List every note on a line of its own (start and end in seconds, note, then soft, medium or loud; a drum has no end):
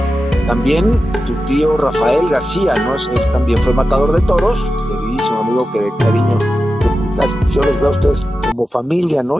0.00 0.29 C#2 loud
0.00 0.32 F3 medium
0.00 0.32 G#3 medium
0.00 0.32 B3 medium
0.00 0.32 C#4 medium
0.00 0.32 G#4 medium
0.00 0.33 G#4 medium
0.00 0.29 C#5 medium
0.00 0.32 F5 medium
0.00 0.32 B5 medium
0.00 8.52 C#6 medium
0.00 downlifter medium
0.31 0.75 F#1 loud
0.31 3.52 E3 medium
0.31 3.52 F#3 medium
0.31 3.53 A3 medium
0.31 3.53 C#4 medium
0.31 3.54 F#4 medium
0.31 3.54 A4 medium
0.31 1.94 B4 medium
0.31 5.96 F#5 medium
0.31 3.54 E6 medium
0.31 kick loud
0.31 closed hi-hat medium
0.73 0.92 A1 loud
0.73 closed hi-hat medium
0.93 2.37 F#1 loud
0.93 kick loud
1.14 cross-stick loud
1.14 closed hi-hat medium
1.54 closed hi-hat medium
1.94 2.78 A4 medium
1.94 closed hi-hat medium
2.35 3.12 A1 medium
2.35 closed hi-hat medium
2.75 3.17 F#4 medium
2.75 cross-stick loud
2.75 closed hi-hat medium
3.16 3.55 C#2 loud
3.16 3.56 C#5 medium
3.16 kick medium
3.16 closed hi-hat medium
3.55 4.15 D1 loud
3.55 5.95 D3 medium
3.55 5.95 F#3 medium
3.55 5.96 A3 medium
3.55 5.96 C#4 medium
3.55 5.97 F#4 medium
3.55 5.97 A4 medium
3.55 5.15 B4 loud
3.55 5.97 D6 medium
3.55 kick loud
3.55 closed hi-hat medium
3.97 closed hi-hat medium
4.17 5.15 D1 loud
4.17 kick loud
4.38 cross-stick loud
4.38 closed hi-hat medium
4.79 closed hi-hat medium
5.18 6.02 A4 medium
5.18 closed hi-hat medium
5.60 closed hi-hat medium
5.99 6.78 G#2 loud
5.99 6.80 C#3 medium
5.99 6.81 F3 medium
5.99 6.81 G#3 medium
5.99 6.81 B3 medium
5.99 6.38 F4 medium
5.99 6.81 F4 medium
5.99 6.80 G#4 medium
5.99 6.80 F5 medium
5.99 6.80 B5 medium
5.99 cross-stick loud
5.99 closed hi-hat medium
6.40 6.78 G#4 medium
6.40 closed hi-hat medium
6.79 7.39 F#1 loud
6.79 8.52 E3 medium
6.79 8.52 F#3 medium
6.79 8.52 A3 medium
6.79 8.52 C#4 medium
6.79 8.52 F#4 medium
6.79 6.92 A4 medium
6.79 8.52 A4 medium
6.79 8.52 F#5 medium
6.79 8.52 E6 medium
6.79 kick loud
6.79 closed hi-hat medium
7.21 7.62 B4 medium
7.21 closed hi-hat medium
7.42 7.84 F#1 loud
7.42 kick medium
7.62 8.43 C#5 medium
7.62 cross-stick loud
7.62 closed hi-hat medium
7.83 8.02 F#2 loud
8.03 8.52 F#1 loud
8.03 kick medium
8.03 closed hi-hat medium
8.43 8.52 A4 medium
8.43 closed hi-hat medium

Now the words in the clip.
También tu tío Rafael García, ¿no? Él también fue matador de toros, queridísimo amigo que de cariño que pues, yo los veo a ustedes como familia, ¿no?